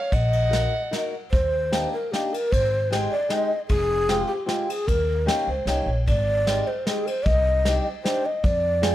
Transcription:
Already playing: C#5 F5
0.12 A#1 D#5 F#5, kick, ride
0.33 ride
0.50 A#3 D#4 F#4 A#4, snare, ride
0.91 A#3 D#4 F#4 A#4, snare, ride
1.31 D#2 C5, kick, ride
1.71 A#3 D4 D#4 G4, snare, ride
1.93 A#4
2.11 A#3 D4 D#4 G4, snare, ride
2.33 A#4, ride
2.52 G#1 C5, kick, ride
2.90 G#3 C4 D#4 G4, snare, ride
3.11 D5
3.29 G#3 C4 D#4 G4 D#5, snare, ride
3.68 F1 G#4, kick, ride
4.09 G#3 C4 F4 G4, snare, ride
4.27 G4
4.46 G#3 C4 F4 G4, snare, ride
4.69 G#4, ride
4.87 D#2 A#4, kick, ride
5.26 A#3 C#4 D#4 G4, snare, ride
5.47 C#2 C5
5.65 C2 A#3 C#4 D#4 G4 C#5, snare, ride
5.86 A#1
6.07 G#1 D5, kick, ride
6.46 G#3 C4 D#4 G4, snare, ride
6.67 C5
6.86 G#3 C4 D#4 G4 G#4, snare, ride
7.07 C5, ride
7.25 C2 D#5, kick, ride
7.65 C4 D4 D#4 G4, snare, ride
8.03 C4 D4 D#4 G4 C5, snare, ride
8.26 D#5
8.44 F2 D5, kick, ride
8.82 G#3 C4 F4 G#4, snare, ride

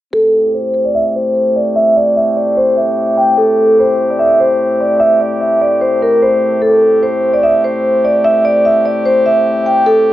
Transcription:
0.13 A2 A3 C4 G4 A4
0.54 C5
0.85 D5
0.95 E5
1.16 C5
1.56 D5
1.76 E5
1.96 D5
2.16 E5
2.37 D5
2.57 C5
2.77 E5
3.18 G5
3.38 A3 A4
3.79 C5
4.10 D5
4.19 E5
4.40 C5
4.81 D5
5.00 E5
5.20 D5
5.41 E5
5.61 D5
5.81 C5
6.02 A#4
6.22 C5
6.62 C4 G4 A4
7.03 C5
7.33 D5
7.43 E5
7.64 C5
8.05 D5
8.24 E5
8.45 D5
8.65 E5
8.85 D5
9.05 C5
9.26 E5
9.66 G5
9.86 A2 A4

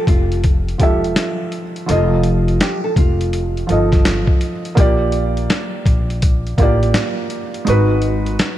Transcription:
Already playing: F3 F4 A4 E5
0.07 F1 F4, kick, closed hi-hat
0.32 closed hi-hat
0.44 kick, closed hi-hat
0.69 closed hi-hat
0.78 E1 F3 F4 G4 A4, kick, closed hi-hat
0.83 E5
1.04 closed hi-hat
1.16 snare, closed hi-hat
1.52 closed hi-hat
1.76 closed hi-hat
1.86 F1 F3 F4 A4, closed hi-hat
1.91 D#5
2.23 closed hi-hat
2.48 closed hi-hat
2.60 G4, snare, closed hi-hat
2.84 A4
2.96 F1 F4, kick, closed hi-hat
3.21 closed hi-hat
3.33 closed hi-hat
3.57 closed hi-hat
3.67 G1 F3 F4 A4, closed hi-hat
3.72 D#5
3.92 kick, snare, closed hi-hat
4.05 snare, closed hi-hat
4.27 kick
4.41 closed hi-hat
4.65 closed hi-hat
4.75 A#1 A#3 F4 G4, kick, closed hi-hat
4.80 D5
5.12 closed hi-hat
5.37 closed hi-hat
5.50 snare, closed hi-hat
5.86 A#1, kick, closed hi-hat
6.10 closed hi-hat
6.22 kick, closed hi-hat
6.47 closed hi-hat
6.58 A1 A#3 F4 G4, kick, closed hi-hat
6.63 D5
6.83 closed hi-hat
6.94 snare, closed hi-hat
7.30 closed hi-hat
7.54 closed hi-hat
7.65 G#1 G#3 D#4 F#4, closed hi-hat
7.70 B4
8.02 closed hi-hat
8.26 closed hi-hat
8.39 snare, closed hi-hat

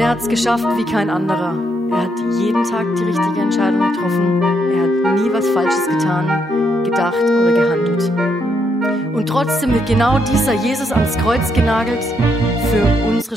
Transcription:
Already playing: D#3 F#4
0.00 D#5 A#5
0.21 A#3 G#4
0.43 F#4
0.63 F4 D#5 A#5
0.85 D#3 D#4
1.28 D#5 A#5
1.48 A#3 F#4
1.90 F4 D#5 A#5
2.12 A#3
2.54 D5 A#5
2.73 F3 G4
2.94 F4
3.14 D#4 D5 A#5
3.36 A#3 D4
3.80 D5 A#5
3.98 F3 F4
4.41 G4 D5 A#5
4.62 C4
5.04 A#4 G#5
5.23 C4 G#4
5.43 G4
5.65 F4 A#4 G#5
5.87 D#3 D#4
6.27 A#4 G5
6.49 A#3 G4
6.92 A#4 G5
7.10 A#3 A#4
7.55 A#4 D5
7.74 F3 G#4
7.97 G4
8.17 F4 A#4 D5
8.40 G#3 C4
8.81 A#4 D#5
9.02 D#3
9.47 A#4 D#5
9.68 G#1 G#2 G#3 C4 D#4 C5 G#5
9.90 G#1 G#2 D#4
10.10 G#1 G#2 D#4
10.32 G#1 G#2 D#4
10.95 D#2 F#3 D#4 A#4 F#5
11.16 D#2 D#4
11.37 D#2 D#4
11.57 D#2 D#4
12.19 A#1 A#2 F3 D4 F5
12.40 A#1 A#2 D4
12.61 A#1 A#2 D4
12.82 A#1 A#2 D4

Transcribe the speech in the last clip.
er hat es geschafft wie kein anderer. Er hat jeden Tag die richtige Entscheidung getroffen. Er hat nie was Falsches getan, gedacht oder gehandelt. Und trotzdem wird genau dieser Jesus ans Kreuz genagelt für unsere